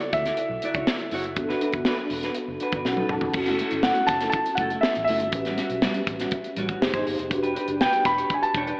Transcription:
Already playing: tine electric piano C#3 E4 F#4 A4, grand piano D5
0.00 muted clean electric guitar stroke, closed hi-hat
0.13 fingered electric bass D2, grand piano E5, muted clean electric guitar stroke, kick, closed hi-hat
0.25 clean electric guitar E4 F#4 D5, snare, closed hi-hat
0.37 muted clean electric guitar stroke, closed hi-hat
0.49 fingered electric bass B1, muted clean electric guitar stroke
0.62 clean electric guitar E4 F#4 D5, closed hi-hat
0.74 fingered electric bass C#2, clean electric guitar E4 F#4 C#5, kick, closed hi-hat
0.87 snare
0.99 muted clean electric guitar stroke, closed hi-hat
1.11 fingered electric bass F#1, clean electric guitar E4 F#4 C#5, open hi-hat
1.24 muted clean electric guitar stroke, closed hi-hat
1.36 fingered electric bass G1, tine electric piano B3 D4 F#4 A4, muted clean electric guitar stroke, kick, closed hi-hat
1.49 clean electric guitar D4 F#4 B4, snare
1.61 clean electric guitar D4 F#4 B4, closed hi-hat
1.73 fingered electric bass G1, muted clean electric guitar stroke, kick, closed hi-hat
1.85 clean electric guitar D4 F#4 B4, snare
1.99 muted clean electric guitar stroke
2.10 fingered electric bass E1, muted clean electric guitar stroke, open hi-hat
2.23 clean electric guitar D4 F#4 B4, snare, closed hi-hat
2.35 muted clean electric guitar stroke, closed hi-hat
2.48 fingered electric bass F#1, muted clean electric guitar stroke
2.60 clean electric guitar D4 F#4 B4, closed hi-hat
2.72 fingered electric bass G1, clean electric guitar F#4 B4, kick, closed hi-hat
2.76 clean electric guitar D4
2.85 fingered electric bass B1, tine electric piano C#4 D#4 F#4 G#4 F#5, muted clean electric guitar stroke, snare
2.92 tine electric piano A4
2.97 clean electric guitar D#4 A4 B4, high tom
3.09 fingered electric bass E1, tine electric piano A5, muted clean electric guitar stroke, mid tom
3.21 muted clean electric guitar stroke, floor tom
3.33 fingered electric bass F#1, tine electric piano C#4 E4 F#4 A4, muted clean electric guitar stroke, kick, crash
3.46 clean electric guitar E4 F#4, snare, closed hi-hat
3.50 clean electric guitar A3
3.59 clean electric guitar A3 E4 F#4, closed hi-hat
3.71 fingered electric bass G1, muted clean electric guitar stroke, closed hi-hat
3.83 clean electric guitar A3 E4, grand piano F#5, snare
3.87 clean electric guitar F#4
3.95 muted clean electric guitar stroke, closed hi-hat
4.07 fingered electric bass F#1, grand piano A5, muted clean electric guitar stroke, kick, snare, closed hi-hat
4.21 clean electric guitar A3 E4 A4, snare, closed hi-hat
4.30 grand piano A5, kick, closed hi-hat
4.35 muted clean electric guitar stroke
4.46 muted clean electric guitar stroke, closed hi-hat
4.55 fingered electric bass F#1, grand piano F#5, kick, closed hi-hat
4.59 clean electric guitar A3 E4 A4
4.70 clean electric guitar A3 E4 F#4, closed hi-hat
4.81 grand piano E5, snare
4.95 fingered electric bass A1, muted clean electric guitar stroke, closed hi-hat
5.04 grand piano E5, open hi-hat
5.08 fingered electric bass F#1, clean electric guitar A3 E4 F#4
5.20 fingered electric bass G1, muted clean electric guitar stroke, closed hi-hat
5.31 fingered electric bass A1, tine electric piano C#4 F#4 G4 B4, muted clean electric guitar stroke, kick, closed hi-hat
5.45 clean electric guitar G3 C#4 F#4, snare, closed hi-hat
5.57 clean electric guitar G3 C#4 F#4, snare, closed hi-hat
5.70 fingered electric bass B1, muted clean electric guitar stroke, closed hi-hat
5.82 clean electric guitar G3 C#4 F#4, snare
5.94 muted clean electric guitar stroke, closed hi-hat
6.07 fingered electric bass A1, muted clean electric guitar stroke, kick, closed hi-hat
6.20 clean electric guitar G3 C#4 F#4, snare, closed hi-hat
6.31 muted clean electric guitar stroke, kick, closed hi-hat
6.44 muted clean electric guitar stroke, closed hi-hat
6.56 fingered electric bass A1, clean electric guitar G3 C#4 F#4, closed hi-hat
6.69 clean electric guitar G3 C#4 F#4, kick, closed hi-hat
6.81 fingered electric bass F1, tine electric piano D#4 G4 G#4 C5, muted clean electric guitar stroke, snare
6.94 fingered electric bass G#1, clean electric guitar D#4 G#4 C5, kick, closed hi-hat
7.06 fingered electric bass G1, muted clean electric guitar stroke, open hi-hat
7.18 fingered electric bass F1, muted clean electric guitar stroke, closed hi-hat
7.29 fingered electric bass E1, tine electric piano D4 F#4 G4 B4, muted clean electric guitar stroke, kick, closed hi-hat
7.43 clean electric guitar D4 G4 B4, closed hi-hat
7.55 clean electric guitar D4 G4 B4, closed hi-hat
7.68 fingered electric bass F#1, muted clean electric guitar stroke, closed hi-hat
7.81 clean electric guitar D4 G4 B4, grand piano G5, snare
7.93 muted clean electric guitar stroke, closed hi-hat
8.05 fingered electric bass E1, grand piano B5, muted clean electric guitar stroke, kick, snare, closed hi-hat
8.18 clean electric guitar D4 G4 C#5, closed hi-hat
8.30 muted clean electric guitar stroke, kick, closed hi-hat
8.34 grand piano G#5
8.43 grand piano A5, muted clean electric guitar stroke, closed hi-hat
8.54 fingered electric bass E1, clean electric guitar D4 G4 C#5, kick, closed hi-hat
8.67 clean electric guitar D4 G4 B4, closed hi-hat

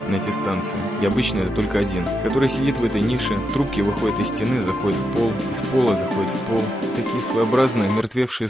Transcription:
Already playing: string section D3 A3 F4, felt piano F3 A3 D4 F4, supersaw synth A3 D4 F4 D5 F5, riser
0.28 synth pluck C6
1.10 detuned saw bass A1, felt piano A2 A3 C4 E4 G4, string section C3 A3 G4, supersaw synth A3 E4 G4 C5 E5, snare, closed hi-hat, riser
1.23 closed hi-hat
1.35 detuned saw bass A1, supersaw synth A3 E4 G4 C5 D5, open hi-hat
1.47 closed hi-hat
1.59 snare, closed hi-hat
1.70 detuned saw bass A1, supersaw synth A3 E4 G4 C5 G5, closed hi-hat
1.82 open hi-hat
1.94 closed hi-hat
2.06 detuned saw bass A1, supersaw synth A3 E4 G4 C5 E5, synth pluck E5, snare, closed hi-hat
2.18 closed hi-hat
2.29 felt piano A2 A3 C4 E4 G4, synth pluck A5, open hi-hat
2.42 detuned saw bass A1, supersaw synth A3 E4 G4 C5 G5, closed hi-hat
2.54 snare, closed hi-hat
2.66 closed hi-hat
2.78 open hi-hat
2.89 detuned saw bass A1, supersaw synth A3 E4 G4 C5 E5, closed hi-hat
3.00 detuned saw bass A1, felt piano A2 A3 C4 D4 F4, string section D3 F4, supersaw synth A3 D4 F4 C5 F5, snare, closed hi-hat
3.13 closed hi-hat
3.25 detuned saw bass A1, supersaw synth A3 D4 F4 C5 D5, synth pluck C6, open hi-hat
3.37 closed hi-hat
3.49 synth pluck C6, snare, closed hi-hat
3.61 detuned saw bass A1, supersaw synth A3 D4 F4 C5 G5, closed hi-hat
3.73 open hi-hat
3.85 closed hi-hat
3.97 detuned saw bass A1, supersaw synth A3 D4 F4 C5 F5, snare, closed hi-hat
4.09 synth pluck C6, closed hi-hat
4.19 felt piano A2 A3 C4 D4 F4, open hi-hat
4.32 detuned saw bass A1, supersaw synth A3 D4 F4 C5 G5, closed hi-hat
4.44 snare, closed hi-hat
4.56 closed hi-hat
4.68 synth pluck C6, open hi-hat
4.80 detuned saw bass A1, supersaw synth A3 D4 F4 C5 F5, closed hi-hat
4.91 detuned saw bass C2, felt piano C3 G3 C4 D4 E4, supersaw synth G3 D4 E4 C5 E5, string section C4 E4, snare, closed hi-hat
5.04 closed hi-hat
5.16 detuned saw bass C2, supersaw synth G3 D4 E4 C5 D5, snare, open hi-hat
5.28 closed hi-hat
5.40 snare, closed hi-hat
5.51 detuned saw bass C2, supersaw synth G3 D4 E4 C5 G5, closed hi-hat
5.63 snare, open hi-hat
5.75 closed hi-hat
5.86 detuned saw bass C2, felt piano C3 G3 C4 D4 E4, supersaw synth G3 D4 E4 C5 E5, synth pluck E5, snare, closed hi-hat
5.99 closed hi-hat
6.11 detuned saw bass C2, supersaw synth G3 D4 E4 C5 D5, synth pluck A5, snare, open hi-hat
6.23 closed hi-hat
6.35 snare, closed hi-hat
6.47 detuned saw bass C2, supersaw synth G3 D4 E4 C5 G5, closed hi-hat
6.59 snare, open hi-hat
6.71 closed hi-hat
6.81 detuned saw bass D2, felt piano C3 G3 C4 D4 E4, string section D3 F3 A3, supersaw synth G3 D4 E4 C5 E5, snare, closed hi-hat
6.94 snare, closed hi-hat
7.06 detuned saw bass D2, supersaw synth G3 D4 E4 C5 D5, synth pluck C6, snare, open hi-hat
7.18 snare, closed hi-hat
7.29 detuned saw bass D2, felt piano C3 G3 C4 D4 E4, supersaw synth G3 D4 E4 C5 E5, synth pluck A5, snare, closed hi-hat
7.42 snare, closed hi-hat
7.54 detuned saw bass D2, supersaw synth G3 D4 E4 C5 D5, snare, open hi-hat
7.66 snare, closed hi-hat
7.76 detuned saw bass D2, felt piano C3 G3 C4 D4 E4, supersaw synth G3 D4 E4 C5 E5, snare, closed hi-hat
7.90 synth pluck C6, snare, closed hi-hat

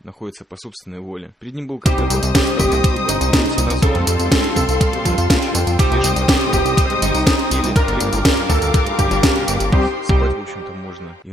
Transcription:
1.86 analog polysynth C3 G3 C4 D#4 C5, electric grand piano G4, string section C5 D#5 G5 D#6, kick, closed hi-hat, tambourine
1.98 analog synth bass C2, closed hi-hat
2.10 analog synth bass C2, closed hi-hat, tambourine
2.23 analog synth bass C2, closed hi-hat, tambourine
2.35 electric grand piano G4, kick, snare, closed hi-hat, tambourine
2.47 closed hi-hat
2.59 analog synth bass G1, electric grand piano G4, kick, tambourine
2.72 analog synth bass C2, closed hi-hat, tambourine
2.84 analog polysynth C3 G3 C4 D#4 C5, kick, closed hi-hat, tambourine
2.96 closed hi-hat
3.09 analog synth bass G1, electric grand piano D#4, closed hi-hat, tambourine
3.21 analog synth bass C2, closed hi-hat, tambourine
3.33 kick, snare, closed hi-hat, tambourine
3.46 closed hi-hat
3.58 analog synth bass C2, closed hi-hat, tambourine
3.70 analog synth bass C2, closed hi-hat, tambourine
3.82 analog polysynth G3 C4 F4 A4, electric grand piano A4, string section A4 F5 C6, kick, closed hi-hat, tambourine
3.95 analog synth bass F2, closed hi-hat
4.07 analog synth bass F2, closed hi-hat, tambourine
4.19 analog synth bass F2, closed hi-hat, tambourine
4.32 electric grand piano A4, kick, snare, closed hi-hat, tambourine
4.44 closed hi-hat
4.56 analog synth bass C2, electric grand piano A4, kick, tambourine
4.69 analog synth bass C2, closed hi-hat, tambourine
4.81 analog polysynth G3 C4 F4 A4, kick, closed hi-hat, tambourine
4.93 closed hi-hat
5.05 analog synth bass F2, electric grand piano F4, kick, closed hi-hat, tambourine
5.18 analog synth bass F2, closed hi-hat, tambourine
5.30 kick, snare, closed hi-hat, tambourine
5.42 closed hi-hat
5.55 analog synth bass F2, closed hi-hat, tambourine
5.67 analog synth bass F2, closed hi-hat, tambourine
5.79 analog polysynth C3 G3 C4 D#4 C5, electric grand piano G4, string section C5 D#5 D#6, kick, closed hi-hat, tambourine
5.92 analog synth bass C2, closed hi-hat
6.04 analog synth bass C2, closed hi-hat, tambourine
6.16 analog synth bass C2, closed hi-hat, tambourine
6.28 electric grand piano G4, kick, snare, closed hi-hat, tambourine
6.41 closed hi-hat
6.53 analog synth bass G1, electric grand piano G4, kick, tambourine
6.65 analog synth bass C2, closed hi-hat, tambourine
6.77 analog polysynth C3 G3 C4 D#4 C5, kick, closed hi-hat, tambourine
6.90 closed hi-hat
7.02 analog synth bass G1, electric grand piano D#4, closed hi-hat, tambourine
7.14 analog synth bass C2, closed hi-hat, tambourine
7.27 kick, snare, closed hi-hat, tambourine
7.39 closed hi-hat
7.51 analog synth bass C2, closed hi-hat, tambourine
7.64 analog synth bass C2, closed hi-hat, tambourine
7.76 analog polysynth G2 G3 D4 F4 A#4, electric grand piano A#4, string section A#4 F5 D6, kick, closed hi-hat, tambourine
7.88 analog synth bass G1, closed hi-hat
8.00 analog synth bass G1, closed hi-hat, tambourine
8.13 analog synth bass G1, closed hi-hat, tambourine
8.25 electric grand piano A#4, kick, snare, closed hi-hat, tambourine
8.37 closed hi-hat
8.49 analog synth bass D2, electric grand piano A4, kick, tambourine
8.62 analog synth bass D2, closed hi-hat, tambourine
8.74 analog polysynth G2 G3 D4 F4 A#4, kick, closed hi-hat, tambourine
8.87 closed hi-hat
8.99 analog synth bass G1, electric grand piano G4, kick, closed hi-hat, tambourine
9.11 analog synth bass G1, analog polysynth G2 G3 D4 F4 A#4, closed hi-hat, tambourine
9.23 kick, snare, closed hi-hat, tambourine
9.36 closed hi-hat
9.48 analog synth bass G1, closed hi-hat, tambourine
9.60 analog synth bass G1, closed hi-hat, tambourine
9.72 analog synth bass C2, analog polysynth G3 C4 D#4 C5, string section D#4 G4 C5 G5 C6, electric grand piano G4, kick
10.09 analog synth bass C2, analog polysynth G3 C4 D#4 C5, electric grand piano G4, kick

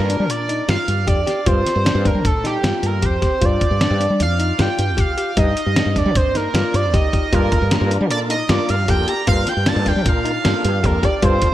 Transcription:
Already playing: analog synth lead A#4
0.00 fretless electric bass G2
0.10 tine electric piano D4, closed hi-hat
0.20 fretless electric bass G3
0.29 fretless electric bass A#2, analog synth lead D5, closed hi-hat
0.49 tine electric piano D#4, closed hi-hat
0.68 fretless electric bass G2, tine electric piano F4, analog synth lead F5, snare, closed hi-hat
0.88 fretless electric bass G2, closed hi-hat
1.07 fretless electric bass F2, tine electric piano G4, analog synth lead D5, kick, closed hi-hat
1.27 tine electric piano G4, snare, closed hi-hat
1.40 analog synth lead D5
1.46 fretless electric bass G2, tine electric piano F4, analog synth lead C5, kick, closed hi-hat
1.66 snare, closed hi-hat
1.76 fretless electric bass G2
1.85 tine electric piano D4, snare, closed hi-hat
1.95 fretless electric bass G2
2.05 tine electric piano D4, analog synth lead A#4, kick, closed hi-hat
2.15 fretless electric bass G3
2.25 fretless electric bass A#2, analog synth lead A4, kick, closed hi-hat
2.44 tine electric piano D#4, analog synth lead G4, snare, closed hi-hat
2.63 fretless electric bass G2, tine electric piano F4, snare, closed hi-hat
2.83 fretless electric bass G2, analog synth lead A#4, closed hi-hat
3.02 fretless electric bass F2, tine electric piano G4, analog synth lead C5, kick, closed hi-hat
3.22 tine electric piano G4, kick, snare, closed hi-hat
3.41 fretless electric bass G2, tine electric piano F4, analog synth lead D5, kick, closed hi-hat
3.61 kick, closed hi-hat
3.71 fretless electric bass G2
3.81 tine electric piano D4, snare, closed hi-hat
3.90 fretless electric bass G2
4.00 tine electric piano D4, closed hi-hat
4.10 fretless electric bass G3
4.20 fretless electric bass F2, analog synth lead F5, closed hi-hat
4.39 tine electric piano D#4, closed hi-hat
4.59 fretless electric bass G2, tine electric piano F4, analog synth lead G5, snare, closed hi-hat
4.78 fretless electric bass G2, closed hi-hat
4.97 fretless electric bass C2, tine electric piano G4, analog synth lead F5, kick, closed hi-hat
5.17 tine electric piano G4, closed hi-hat
5.37 fretless electric bass G2, tine electric piano D#4, analog synth lead D#5, kick, closed hi-hat
5.57 closed hi-hat
5.66 fretless electric bass G2
5.76 tine electric piano D4, snare, closed hi-hat
5.86 fretless electric bass G2
5.96 tine electric piano D4, analog synth lead D5, kick, snare, closed hi-hat
6.06 fretless electric bass G3
6.15 fretless electric bass G2, analog synth lead C5, kick, closed hi-hat
6.35 tine electric piano D#4, analog synth lead A#4, snare, closed hi-hat
6.54 fretless electric bass G2, tine electric piano F4, snare, closed hi-hat
6.74 fretless electric bass G2, analog synth lead D5, closed hi-hat
6.93 fretless electric bass D2, tine electric piano G4, analog synth lead D#5, kick, snare, closed hi-hat
7.13 tine electric piano G4, kick, closed hi-hat
7.32 fretless electric bass G2, tonewheel organ A#3 D4 F4 A4, tine electric piano F4, analog synth lead A#4, kick, closed hi-hat
7.52 kick, closed hi-hat
7.62 fretless electric bass G2
7.71 tonewheel organ A#3 D4 F4 A#4, tine electric piano D4, snare, closed hi-hat
7.81 fretless electric bass G2
7.91 tine electric piano D4, closed hi-hat
8.01 fretless electric bass G3
8.10 fretless electric bass A#2, tonewheel organ A#3 D4 F4 A4, analog synth lead D5, closed hi-hat
8.30 tine electric piano D#4, analog synth lead D#5, closed hi-hat
8.49 fretless electric bass G2, tonewheel organ A#3 D4 F4 A#4, tine electric piano F4, analog synth lead D5, snare, closed hi-hat
8.69 fretless electric bass G2, analog synth lead F5, closed hi-hat
8.88 fretless electric bass F2, tonewheel organ A#3 D4 F4 A4, tine electric piano G4, analog synth lead G5, kick, closed hi-hat
9.08 tine electric piano G4, analog synth lead A#5, closed hi-hat
9.27 fretless electric bass G2, tonewheel organ A#3 D4 F4 C5, tine electric piano F4, analog synth lead F5, kick, closed hi-hat
9.47 analog synth lead G5, snare, closed hi-hat
9.57 fretless electric bass G2
9.66 tonewheel organ A#3 D4 F4 A4, tine electric piano D4, analog synth lead A5, snare, closed hi-hat
9.76 fretless electric bass G2
9.86 tine electric piano D4, analog synth lead G5, kick, snare, closed hi-hat
9.96 fretless electric bass G3
10.06 fretless electric bass A#2, tonewheel organ A#3 D4 F4 A#4, analog synth lead F5, kick, closed hi-hat
10.25 tine electric piano D#4, closed hi-hat
10.44 fretless electric bass G2, tonewheel organ A#3 D4 F4 A4, tine electric piano F4, snare, closed hi-hat
10.65 fretless electric bass G2, closed hi-hat
10.83 fretless electric bass F2, tonewheel organ A#3 D4 F4 A4, tine electric piano G4, analog synth lead A#4, kick, closed hi-hat
11.03 tine electric piano G4, analog synth lead D5, kick, closed hi-hat
11.15 analog synth lead D5
11.22 fretless electric bass G2, tonewheel organ C4 D4 F4 A4, tine electric piano F4, analog synth lead C5, kick, closed hi-hat
11.42 kick, closed hi-hat

